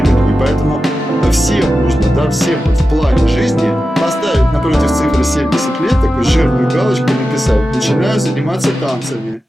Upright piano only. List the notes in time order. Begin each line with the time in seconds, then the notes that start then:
Already playing: F#3 D4
0.01 D3 F3
0.07 A3 B3
0.17 C4
1.09 E3 C4
1.23 F3 D4
1.48 E3 C4
1.57 D3 E3
1.63 G3 B3
3.12 E3 C4
3.19 G3 A#3
3.28 B3
4.68 D#3 F#3
4.74 A3 C4
6.24 D3 F3
6.31 A3 B3
6.40 C3
7.80 B2 E3
7.87 C3 G3 B3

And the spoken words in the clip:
людьми. Поэтому э, всем нужно, да, всем вот в плане жизни поставить напротив цифры 70 лет такую жирную галочку и написать «Начинаю заниматься танцами».